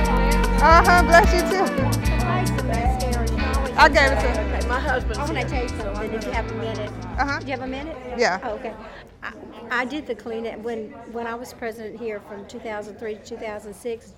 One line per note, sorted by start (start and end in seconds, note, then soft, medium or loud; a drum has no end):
0.00 0.65 F#1 medium
0.00 1.20 F#3 medium
0.00 2.02 F#3 medium
0.00 1.21 A#3 medium
0.00 2.02 A#3 medium
0.00 1.21 D4 medium
0.00 2.02 D4 medium
0.00 1.22 E4 medium
0.00 2.02 E4 medium
0.00 1.26 A#4 loud
0.00 1.22 A5 medium
0.00 2.02 A5 medium
0.00 high conga medium
0.05 shaker soft
0.17 muted conga medium
0.32 low conga medium
0.32 shaker medium
0.44 cross-stick loud
0.44 shaker medium
0.58 muted conga medium
0.58 high conga medium
0.58 low conga medium
0.58 shaker soft
0.71 1.19 F#1 medium
0.71 kick loud
0.85 muted conga medium
0.85 shaker medium
0.96 kick medium
0.96 high conga medium
0.96 shaker medium
1.12 shaker soft
1.22 2.01 F#3 medium
1.22 2.01 A#3 medium
1.22 2.02 D4 medium
1.22 2.03 E4 medium
1.22 1.51 E5 loud
1.22 kick loud
1.22 muted conga medium
1.27 2.03 A4 medium
1.38 high conga medium
1.38 shaker medium
1.50 2.02 D5 medium
1.50 cross-stick loud
1.50 muted conga medium
1.50 shaker medium
1.66 shaker soft
1.78 1.98 A1 medium
1.78 high conga medium
1.92 muted conga medium
1.92 shaker medium
2.02 2.80 B1 medium
2.02 3.34 A3 medium
2.02 3.90 A3 medium
2.02 3.35 B3 medium
2.02 6.29 D4 medium
2.02 3.36 D4 medium
2.02 3.36 F#4 medium
2.02 6.29 B4 medium
2.02 kick loud
2.02 shaker medium
2.07 3.37 B4 medium
2.19 high conga medium
2.19 shaker soft
2.46 low conga medium
2.46 shaker medium
2.58 cross-stick loud
2.58 shaker medium
2.72 high conga medium
2.72 low conga medium
2.72 shaker soft
2.85 3.33 B1 medium
2.85 kick loud
3.00 shaker medium
3.12 high conga loud
3.12 shaker medium
3.27 shaker soft
3.37 3.87 D2 medium
3.37 3.90 A3 medium
3.37 3.90 B3 medium
3.37 3.91 D4 medium
3.37 3.91 F#4 medium
3.37 3.91 B4 medium
3.53 kick loud
3.53 high conga medium
3.53 shaker medium
3.66 cross-stick medium
3.66 shaker soft
3.80 kick medium
3.80 shaker soft
3.93 4.94 C2 medium
3.93 6.31 C3 medium
3.93 6.31 E4 medium
3.93 high conga medium
4.07 shaker medium
4.17 5.49 G3 medium
4.17 5.49 C4 medium
4.17 5.50 D4 medium
4.17 5.51 E4 medium
4.17 kick loud
4.17 shaker medium
4.21 5.51 B4 medium
4.34 high conga medium
4.34 shaker soft
4.61 low conga medium
4.61 shaker medium
4.73 cross-stick loud
4.73 shaker medium
4.87 high conga medium
4.87 low conga medium
4.87 shaker soft
5.00 5.48 C2 medium
5.00 kick medium
5.14 shaker medium
5.26 high conga medium
5.26 shaker medium
5.41 shaker soft
5.51 6.29 G3 medium
5.51 6.30 C4 medium
5.51 6.31 D4 medium
5.51 6.31 E4 medium
5.51 kick medium
5.56 6.32 B4 medium
5.67 5.79 E2 medium
5.67 high conga medium
5.67 shaker medium
5.80 5.99 G1 medium
5.80 cross-stick loud
5.80 shaker soft
5.95 shaker soft
6.06 6.26 G1 medium
6.06 high conga medium
6.21 shaker medium
6.31 7.08 A1 medium
6.31 7.63 G3 medium
6.31 8.46 A3 medium
6.31 7.64 B3 medium
6.31 7.64 C4 medium
6.31 7.65 E4 medium
6.31 8.46 G4 medium
6.31 kick loud
6.31 shaker medium
6.36 7.65 A4 medium
6.48 shaker soft
6.75 shaker medium
6.87 cross-stick medium
6.87 shaker medium
7.02 shaker soft
7.14 7.62 A1 medium
7.14 kick loud
7.28 shaker medium
7.41 shaker medium
7.55 shaker soft
7.65 8.42 C2 medium
7.65 8.44 G3 medium
7.65 8.44 B3 medium
7.65 8.45 C4 medium
7.65 8.45 E4 medium
7.70 8.46 A4 medium
7.82 kick loud
7.82 shaker medium
7.94 cross-stick medium
7.94 shaker soft
8.08 kick medium
8.08 shaker soft
8.35 shaker medium
8.45 9.22 F#1 medium
8.45 9.77 F#3 medium
8.45 10.60 F#3 medium
8.45 9.78 A#3 medium
8.45 10.60 A#3 medium
8.45 10.60 D4 medium
8.45 9.79 D4 medium
8.45 10.60 E4 medium
8.45 9.79 E4 medium
8.45 10.60 A4 medium
8.45 kick loud
8.45 shaker medium
8.50 9.80 A4 medium
8.63 shaker soft
8.89 shaker medium
9.01 cross-stick medium
9.01 shaker soft
9.16 shaker soft
9.28 9.76 F#1 medium
9.28 kick loud
9.43 shaker medium
9.55 shaker soft
9.70 shaker soft
9.80 10.58 F#3 medium
9.80 10.59 A#3 medium
9.80 10.59 D4 medium
9.80 10.60 E4 medium
9.80 kick medium
9.84 10.60 A4 medium
9.96 10.08 A#1 medium
9.96 shaker medium
10.08 10.28 F#2 medium
10.08 cross-stick medium
10.08 shaker soft
10.23 shaker soft
10.35 10.55 F#2 medium
10.50 shaker medium